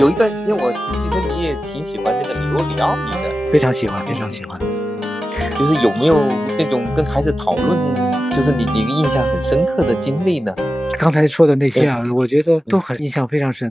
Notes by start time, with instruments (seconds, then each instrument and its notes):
Already playing: upright bass D#2, nylon-string guitar D#3, twelve-string acoustic guitar A#3, bouzouki G#4
0.15 upright bass G#1, nylon-string guitar G#3, twelve-string acoustic guitar G#3
0.51 nylon-string guitar F4 G#4 C5
0.58 bouzouki F4
0.75 bouzouki G4
0.88 upright bass C2, nylon-string guitar G#3
0.93 bouzouki G#4
1.12 bouzouki A#4
1.23 nylon-string guitar F4 G#4 C5, bouzouki A#4
1.29 bouzouki G#4
1.62 upright bass G1, nylon-string guitar G3, twelve-string acoustic guitar G3
1.97 nylon-string guitar D4 G4 B4
2.06 bouzouki B3
2.24 bouzouki D4
2.34 upright bass D2, nylon-string guitar D3
2.59 bouzouki D#4
2.70 nylon-string guitar D4 G4 B4
2.77 bouzouki D4
3.08 upright bass C2, nylon-string guitar C3, twelve-string acoustic guitar G3
3.12 bouzouki C4
3.46 nylon-string guitar C4 D#4 G4
3.83 upright bass G2, nylon-string guitar G3
3.88 bouzouki D4
3.97 bouzouki C4
4.06 bouzouki A#3
4.16 bouzouki C4
4.22 nylon-string guitar C4 D#4 G4
4.60 upright bass G#2, nylon-string guitar G#3, twelve-string acoustic guitar A#3
4.97 nylon-string guitar G#3
5.02 bouzouki D4
5.22 bouzouki D#4
5.36 upright bass D#2, nylon-string guitar G#3
5.41 bouzouki F4
5.51 bouzouki G#4
5.55 bouzouki G4
5.73 nylon-string guitar G#3, bouzouki F4
6.10 upright bass G#2, nylon-string guitar G#3, twelve-string acoustic guitar G#3
6.30 bouzouki D#4
6.46 nylon-string guitar G#3, bouzouki C4
6.85 upright bass C2, nylon-string guitar G#3
7.22 nylon-string guitar G#3
7.51 twelve-string acoustic guitar A#3
7.57 upright bass G2, nylon-string guitar G3, twelve-string acoustic guitar B3
7.94 nylon-string guitar G3, bouzouki B3
8.13 bouzouki D4
8.31 upright bass D2, nylon-string guitar G3, bouzouki F4
8.67 nylon-string guitar G3, bouzouki G4
9.04 upright bass C2, nylon-string guitar C3, twelve-string acoustic guitar C4, bouzouki C5
9.43 nylon-string guitar C4
9.81 upright bass G2, twelve-string acoustic guitar G#3, nylon-string guitar G4
10.18 twelve-string acoustic guitar G3, nylon-string guitar C4
10.56 upright bass C2, nylon-string guitar C3 G3 C4 D#4 G4, twelve-string acoustic guitar G3, bouzouki C5